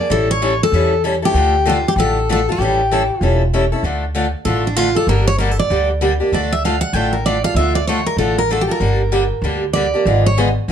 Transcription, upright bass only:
0.10 0.60 A1 medium
0.72 1.22 E2 medium
1.34 1.84 D2 medium
1.96 2.46 A1 medium
2.58 3.08 A1 medium
3.21 3.71 E1 medium
3.83 4.33 D2 medium
4.45 4.95 A1 medium
5.07 5.57 G1 medium
5.70 6.20 D2 medium
6.32 6.82 D2 medium
6.93 7.43 A1 medium
7.55 8.05 D2 medium
8.17 8.67 A1 medium
8.80 9.30 G1 medium
9.42 9.92 D2 medium
10.05 10.55 G#1 medium
10.68 10.72 D2 medium

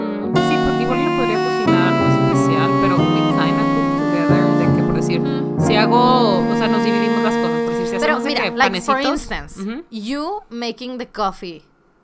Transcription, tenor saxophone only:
0.36 0.91 F#4 loud
0.90 1.36 F4 loud
1.34 1.67 F#4 loud
1.67 2.35 E4 loud
2.33 3.00 C#4 loud
2.99 3.33 D#4 loud
3.31 4.00 C#4 medium
3.98 5.29 D4 medium
5.63 9.02 A#3 loud

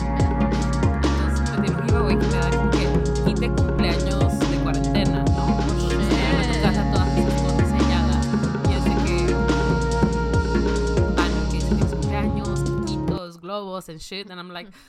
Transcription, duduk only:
0.00 0.79 C#4 medium
1.89 2.32 G#4 loud
2.31 2.75 A#4 loud
2.73 3.38 G#4 loud
3.37 4.21 F4 medium
5.27 5.70 C#4 medium
5.69 6.13 F4 medium
6.11 6.76 D#4 medium
6.75 8.44 C#4 loud
8.65 8.73 C#4 medium
8.72 8.81 C4 medium
8.80 9.09 C#4 loud
9.07 9.30 F4 loud
9.29 11.61 A#4 loud
11.96 12.04 D#4 medium
12.02 12.44 C#4 medium
12.45 12.88 F4 loud
12.87 13.18 D#4 medium

